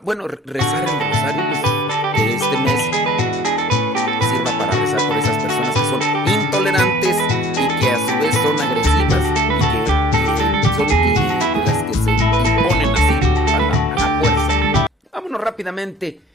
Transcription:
0.59 D3 F#4, low agogo, shekere
0.76 shekere
0.86 D4 B4, shekere
1.00 A4, low agogo
1.12 A3 A4, shekere
1.28 shekere
1.38 F#4, low agogo
1.51 A4, shekere
1.63 D3 G4 B4, shekere
1.89 D4 A4, low agogo, shekere
2.04 G4
2.14 G3 A4, low agogo, shekere
2.31 shekere
2.41 G4 B4, shekere
2.55 A4, shekere
2.65 E2 B3 B4, low agogo, shekere
2.79 D4, shekere
2.93 G#3 G#4, shekere
3.06 B4, low agogo
3.19 E3 F#4, shekere
3.33 shekere
3.45 D4 G#4, low agogo, shekere
3.58 A4, shekere
3.70 A2 C#4 B4, shekere
3.95 B3 G4, low agogo, shekere
4.08 A4
4.21 E3 B4, low agogo, shekere
4.35 shekere
4.46 C#4 A4, shekere
4.60 A4, shekere
4.72 D3 F#4, low agogo, shekere
4.86 shekere
4.98 D4 B4, shekere
5.11 A4, low agogo
5.24 A3 A4, shekere
5.39 shekere
5.49 F#4, low agogo, shekere
5.63 A4, shekere
5.75 D3 G4 B4, shekere
6.01 D4 A4, low agogo, shekere
6.15 G4
6.27 C#3 A4, low agogo, shekere
6.40 shekere
6.53 D3 B4, shekere
6.66 A4, shekere
6.77 E2 B4, muted clean electric guitar stroke, low agogo, shekere
7.03 G#3 G#4, shekere
7.17 B4, low agogo, shekere
7.29 E3 F#4, shekere
7.43 shekere
7.54 D4 G#4, low agogo, shekere
7.69 A4, shekere
7.81 A2 C#4 B4, shekere
7.95 shekere
8.07 B3 G4, low agogo, shekere
8.21 A4, shekere
8.32 E3 B4, low agogo, shekere
8.46 shekere
8.58 C#4, shekere
8.62 A4
8.76 A4
8.83 D2 D3 A4, low agogo, shekere
8.97 G4, high conga
9.08 D2 F#4 G4, low conga, shekere
9.25 low agogo, shekere
9.36 A3 A4, shekere
9.49 B4, high conga
9.61 F#4 A4, low conga, low agogo, shekere
9.86 D2 D3 G4, shekere
10.12 A4, high conga, low agogo, shekere
10.25 G4, shekere
10.36 A4, shekere
10.40 G3, low agogo
10.54 A4, high conga
10.63 D2 G4, low conga, shekere
10.77 A4, high conga, shekere
10.88 E2 G#4, low agogo, shekere
11.06 high conga
11.15 E2 F#4, low conga, shekere
11.28 low agogo, shekere
11.41 E3 E4, shekere
11.55 G#4, high conga
11.66 low conga, low agogo, shekere
11.70 D4
11.93 A1 A2, shekere
12.08 A4
12.18 E4, high conga, low agogo, shekere
12.33 B4, shekere
12.45 E3 A4, low agogo, shekere
12.58 B4, high conga
12.70 A1 C#4 A4, shekere
12.84 C#5, high conga, shekere
12.96 D2 D3 A4, low agogo, shekere
13.09 G4, high conga
13.21 D2 F#4 G4, low conga, shekere
13.36 low agogo, shekere
13.47 A3 A4, shekere
13.59 B4, high conga
13.71 muted clean electric guitar stroke, low conga, low agogo, shekere
13.76 F#4
13.97 D2 D3 G4, shekere
14.23 A4, high conga, low agogo, shekere
14.37 G4, shekere
14.49 G3 A4, low agogo, shekere
14.62 A4, high conga
14.74 D2 E4 G4, low conga, shekere

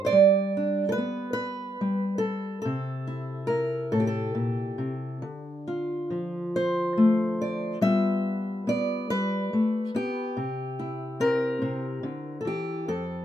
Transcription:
Already playing: G3
0.05 C5 D5
0.12 G3
0.57 D4
0.89 A4 B4
0.98 B3
1.33 B4
1.81 G3
2.18 A4
2.62 C3 A4
3.07 E4
3.47 E4 A#4
3.92 A2 A4
4.00 G4
4.07 A4
4.35 A#2
4.78 C3
5.22 D3
5.67 F4
6.10 F3
6.56 C5
6.97 A3
7.42 D5
7.81 G3 B3 F4 B4 E5
8.67 B3 D5
9.10 G3 B4
9.53 A3
9.95 B3 G4
10.37 C3
10.79 E4
11.20 C4 A#4
11.62 C3
12.03 D3
12.41 A4
12.45 E3 G4
12.88 F2 A4

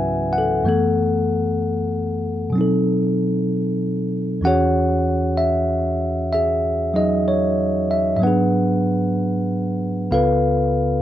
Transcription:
Already playing: C#2 G#2 C#3 E3 F#3 B3 C#4 E4 F#4 B4 E5 F#5 G#5
0.33 F#5
0.38 A4
0.63 F#2 E3 A3 B3
0.68 A4
2.50 B2 F#3
2.56 C4 D#4
2.61 A4
4.41 E2 E3 C#4 F#4 F#5
4.47 G#4 C#5
5.37 E5
6.33 G#4 E5
6.94 F#3 D#4 G#4 D#5
7.28 C#5
7.91 E5
8.16 G#2 F#3 E5
8.22 B3 D4 B4 F#5
8.27 G#4
10.11 C#2 C#3 B3 F4 A4 B4 F5

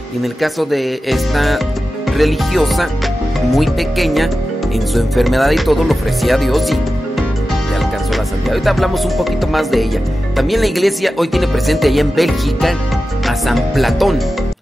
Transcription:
1.11 G#1 D#3 G#3 A#3 C4 D#4 G4 C5, kick, crash, low conga, shaker
1.30 G4 D#5, high bongo
1.44 D#4 C5 D#5, open hi-hat, shaker
1.60 G1 A#3 C4 D#4 G4 G#4, kick, cross-stick, shaker
1.76 high bongo, shaker
1.94 C4 G#4
2.07 G#1 A#3 C4 C#4 D#4 F4 G4, kick, cross-stick, low bongo, shaker
2.25 C#4 A#4, shaker
2.39 G1 C4 D#4 G4 G5, kick, low conga, shaker
2.57 D#4 C5
2.70 G5, kick, cross-stick, low bongo, shaker
2.88 G1 C#4 A#4, shaker
3.03 F5, cross-stick, clap, high bongo, shaker
3.21 F1 A#3 C4 D#4 G4
3.35 D#4 C5 D#5, cross-stick, low conga, shaker
3.52 F1, mid tom, shaker
3.67 D#1 G3 A#3 C#4 F4 G4 C#5, kick, low conga, shaker
3.85 G4 D#5, high bongo
3.99 F4 C#5, open hi-hat, shaker
4.16 D#1 A#3 C#4 F4 G4, cross-stick, shaker
4.31 high bongo, shaker
4.49 C#4 A#4
4.62 F1 A#3 C#4 F4 G4, low bongo, shaker
4.80 D#4 C5, shaker
4.94 G1, low conga, shaker
5.13 F4 C#5
5.26 cross-stick, low bongo, shaker
5.43 F1 D#4 C5, shaker
5.58 G1 C#4 A#4, kick, cross-stick, clap, high bongo, shaker
5.76 A#3 C#4 F4 G4
5.90 D#1 F4 C#5, kick, cross-stick, low conga, shaker
6.08 G4 D#5, mid tom, shaker
6.22 G#1 G#3 A#3 C4 D#4 G4 C5, kick, low conga, shaker
6.40 G4 D#5, high bongo
6.54 D#4 C5 D#5, open hi-hat, shaker
6.71 G1 A#3 C4 D#4 G4 G#4, kick, cross-stick, shaker
6.86 high bongo, shaker
7.04 C4 G#4
7.17 G#1 A#3 C4 C#4 D#4 F4 G4, kick, cross-stick, low bongo, shaker
7.36 C#4 A#4, shaker
7.50 G1 C4 D#4 G4 G5, kick, low conga, shaker
7.68 D#4 C5
7.81 G5, kick, cross-stick, low bongo, shaker
7.98 G1 C#4 A#4, shaker
8.14 cross-stick, clap, high bongo, shaker
8.31 F1
8.45 A#3 C4 D#4 G4 C5, cross-stick, low conga, shaker
8.63 F1, mid tom, shaker
8.77 D#1 G3 A#3 C#4 F4 G4 F5, kick, low conga, shaker
8.95 G4 D#5, high bongo
9.10 F4 C#5 D#5, open hi-hat, shaker
9.26 D#1 A#3 C#4 F4 G4, cross-stick, shaker
9.41 kick, high bongo, shaker
9.59 C#4 A#4, cross-stick
9.73 F1 A#3 C#4 F4 G4, cross-stick, low bongo, shaker
9.91 D#4 C5, shaker
10.05 G1, low conga, shaker
10.23 F4 C#5
10.36 cross-stick, low bongo, shaker
10.54 F1 D#4 C5, shaker
11.32 G#1 D#3 G#3 A#3 C4 D#4 G4 C5, kick, low conga, shaker
11.51 G4 D#5, high bongo
11.65 D#4 C5 D#5, open hi-hat, shaker
11.81 G1 A#3 C4 D#4 G4 G#4, kick, cross-stick, shaker
11.97 high bongo, shaker
12.15 C4 G#4
12.28 G#1 A#3 C4 C#4 D#4 F4 G4, kick, cross-stick, low bongo, shaker
12.46 C#4 A#4, shaker
12.60 G1 C4 D#4 G4 G5, kick, low conga, shaker
12.79 D#4 C5
12.91 G5, kick, cross-stick, low bongo, shaker
13.09 G1 C#4 A#4, shaker
13.24 F5, cross-stick, clap, high bongo, shaker
13.42 F1 A#3 C4 D#4 G4
13.51 F5
13.56 D#4 C5 D#5, cross-stick, low conga, shaker
13.74 F1, mid tom, shaker
13.88 D#1 G3 A#3 C#4 F4 G4 C#5, kick, low conga, shaker
14.06 G4 D#5, high bongo
14.20 F4 C#5, open hi-hat, shaker
14.37 D#1 A#3 C#4 F4 G4, cross-stick, shaker

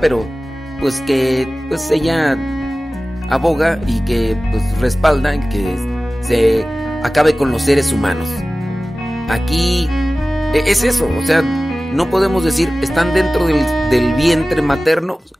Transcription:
Already playing: F#1 F#2 B3 F#4 G#4
0.18 C#2 C#3 C#4
0.49 E4
0.79 C#2 G#4
1.10 E4
1.41 G#4
1.72 D#4
2.01 B1 B2 C#4
2.31 D#4
2.62 B1 F#4
2.92 F#3 D#4
3.22 F#4
3.53 G#3 D#4
3.82 F#1 F#2 A#3
4.13 C#4
4.44 F#1 F#4
4.74 F#3 C#4
5.05 F#4
5.35 A#3 C#4
5.65 B1 B2 B3 F#4
5.95 B3
6.25 C#4 F#4
6.55 F#1 D#4
6.85 B3
7.16 B3 F#4
7.46 D#2 D#3 C#4 F#4
8.07 B3 F#4
8.37 A#1 F#3 C#4
8.68 A#3
8.97 A#3 F#4
9.28 B1 B2 B3 F#4
9.59 B3
9.88 C#4 F#4
10.18 F#1 D#4
10.49 B3
10.79 B3 F#4
11.08 E2 E3 C#4 G#4
11.40 B3
11.69 B3 G#4
11.98 B1 B3 D#4
12.29 B3
12.60 C#4 G#4
12.89 B1 B2 D#4 F#4
13.20 B3
13.49 D#4 F#4
13.79 F#1 D#4
14.10 B3
14.40 F#4
14.69 D#2 D#3 F#4

